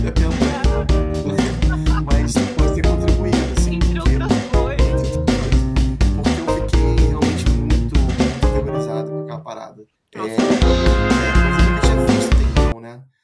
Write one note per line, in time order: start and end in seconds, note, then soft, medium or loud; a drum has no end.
0.16 0.36 F2 medium
0.16 kick medium
0.16 closed hi-hat medium
0.30 snare soft
0.40 0.50 D2 medium
0.40 snare medium
0.40 closed hi-hat medium
0.64 0.74 C2 medium
0.64 0.80 G#4 medium
0.64 0.80 A#4 medium
0.64 0.80 D5 medium
0.64 kick medium
0.64 closed hi-hat medium
0.76 0.87 D2 medium
0.89 1.19 D#2 loud
0.89 1.58 D#3 medium
0.89 1.48 D#4 medium
0.89 1.48 G4 medium
0.89 1.48 D5 medium
0.89 kick loud
0.89 closed hi-hat medium
1.14 closed hi-hat medium
1.25 1.35 G2 medium
1.38 1.58 A#1 medium
1.38 snare loud
1.38 closed hi-hat medium
1.62 2.02 D#3 medium
1.62 kick medium
1.62 closed hi-hat medium
1.86 kick medium
1.86 closed hi-hat medium
2.10 2.31 A#2 medium
2.10 kick medium
2.10 closed hi-hat medium
2.35 2.45 G2 medium
2.35 snare medium
2.35 closed hi-hat medium
2.59 2.69 D2 medium
2.59 2.74 D#4 medium
2.59 2.74 G4 medium
2.59 2.74 D5 medium
2.59 kick medium
2.59 closed hi-hat medium
2.72 2.82 D#2 medium
2.84 3.14 F2 medium
2.84 3.43 F4 medium
2.84 3.43 G#4 medium
2.84 3.44 D#5 medium
2.84 kick medium
2.84 closed hi-hat medium
3.08 kick medium
3.08 closed hi-hat medium
3.20 3.30 G#2 medium
3.31 3.52 C2 medium
3.31 snare loud
3.31 closed hi-hat loud
3.57 3.97 F3 medium
3.57 kick medium
3.57 closed hi-hat medium
3.81 kick medium
3.81 closed hi-hat medium
4.05 4.26 C3 medium
4.05 kick medium
4.05 closed hi-hat medium
4.29 4.39 G#2 medium
4.29 snare loud
4.29 closed hi-hat medium
4.53 4.64 G#1 medium
4.53 4.69 F4 medium
4.53 4.69 G#4 medium
4.53 4.69 D#5 medium
4.53 kick medium
4.53 closed hi-hat medium
4.66 4.76 A#1 medium
4.79 5.09 C2 medium
4.79 5.48 C3 medium
4.79 4.85 D4 medium
4.79 5.38 A#4 medium
4.79 5.38 C5 medium
4.79 kick loud
4.79 closed hi-hat medium
4.85 5.41 D#4 medium
5.04 closed hi-hat medium
5.14 5.24 D#2 medium
5.27 5.47 G1 medium
5.27 snare loud
5.27 closed hi-hat loud
5.41 snare soft
5.52 5.92 C3 medium
5.52 kick medium
5.52 closed hi-hat medium
5.76 kick medium
5.76 closed hi-hat medium
6.01 6.20 G2 medium
6.01 kick medium
6.01 closed hi-hat medium
6.24 6.34 D#2 medium
6.24 snare medium
6.24 closed hi-hat medium
6.47 6.59 G1 medium
6.47 6.63 D#4 medium
6.47 6.63 A#4 medium
6.47 6.63 C5 loud
6.47 closed hi-hat medium
6.60 6.70 G#1 medium
6.73 7.03 A#1 medium
6.73 7.43 A#2 medium
6.73 7.33 D4 medium
6.73 7.33 G#4 medium
6.73 7.33 A#4 medium
6.73 kick medium
6.73 closed hi-hat medium
6.98 kick medium
6.98 closed hi-hat medium
7.08 7.19 D2 medium
7.21 7.41 F2 medium
7.21 snare loud
7.21 closed hi-hat loud
7.35 snare soft
7.46 7.86 A#2 medium
7.46 kick medium
7.46 closed hi-hat medium
7.70 kick medium
7.70 closed hi-hat medium
7.94 8.15 F2 medium
7.94 kick medium
7.94 closed hi-hat medium
8.08 snare soft
8.18 8.29 D2 medium
8.18 snare loud
8.18 closed hi-hat medium
8.32 snare soft
8.42 8.53 C2 medium
8.42 8.58 D4 medium
8.42 8.58 G#4 medium
8.42 8.59 C5 loud
8.42 kick medium
8.42 closed hi-hat medium
8.55 8.65 D2 medium
8.68 9.37 D#3 medium
8.68 9.27 D#4 medium
8.68 9.27 G4 medium
8.68 8.74 C#5 medium
8.75 9.30 D5 medium
10.38 10.53 D#4 medium
10.38 10.53 G4 medium
10.38 10.53 D5 medium
10.38 snare medium
10.50 snare medium
10.62 10.92 F2 loud
10.62 12.29 G#3 medium
10.62 11.22 C4 medium
10.62 12.29 F4 medium
10.62 11.22 F4 medium
10.62 11.22 G#4 medium
10.62 10.69 B4 medium
10.62 12.29 C5 loud
10.62 kick loud
10.62 crash loud
10.62 muted conga soft
10.70 11.25 C5 medium
10.86 kick medium
10.86 closed hi-hat medium
10.86 muted conga soft
10.98 11.08 G#2 medium
11.10 11.30 C2 medium
11.10 snare loud
11.10 closed hi-hat loud
11.10 high conga medium
11.24 snare soft
11.35 11.75 F3 medium
11.35 kick medium
11.35 closed hi-hat medium
11.58 kick medium
11.58 closed hi-hat medium
11.58 muted conga soft
11.58 low conga medium
11.83 12.04 C3 medium
11.83 12.28 C4 medium
11.83 12.28 F4 medium
11.83 12.28 G#4 medium
11.83 11.90 B4 medium
11.83 kick loud
11.83 closed hi-hat medium
11.83 muted conga soft
11.90 12.31 C5 medium
12.07 12.18 G#2 loud
12.07 snare loud
12.07 closed hi-hat medium
12.07 high conga medium
12.20 snare soft
12.20 high conga medium
12.31 12.42 A#1 medium
12.31 kick loud
12.31 open hi-hat medium
12.43 12.54 C2 loud
12.56 12.72 D2 loud
12.56 12.72 D3 medium
12.56 12.72 F#3 medium
12.56 12.72 D4 medium
12.56 12.72 F#4 medium
12.56 12.72 A4 medium
12.56 12.72 B4 medium
12.56 12.72 D5 medium
12.56 kick loud
12.56 closed hi-hat medium
12.56 muted conga medium